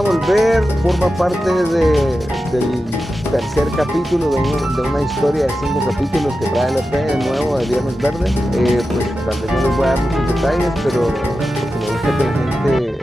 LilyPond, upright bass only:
\new Staff \with { instrumentName = "Upright bass" } { \clef bass \time 4/4 \key c \mixolydian \tempo 4 = 188 aes,,4. des,4. ges,4~ | ges,4. des,4. e,4~ | e,4. a,,4 cis,8 d,4~ | d,4. a,,4. c,4~ |
c,4. g,4 g,8 f,4~ | f,4. d,4. g,,4~ | g,,4. c,4. d,4~ | \key d \minor d,4. a,,4. a,,4~ |
a,,4. a,4 a,8 bes,4~ | bes,4. f,4. c,4 | }